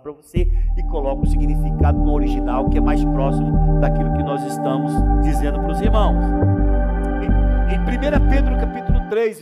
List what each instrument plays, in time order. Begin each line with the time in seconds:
0.36 fm bass D#1, ambient pad D#3, synth texture G5
0.48 ambient pad D4
0.56 ambient pad A#3
0.89 ambient pad G4 D5
1.23 fm bass D#1
1.81 fm bass D#2
1.97 fm bass D#1
2.67 fm bass D#1
3.54 fm bass D#1
4.11 fm bass D#2
4.98 fm bass G1, ambient pad F3
5.21 ambient pad B3
5.84 fm bass G1
6.42 fm bass G2
6.58 fm bass G1
7.29 fm bass G1
8.15 fm bass G1
8.89 fm bass D1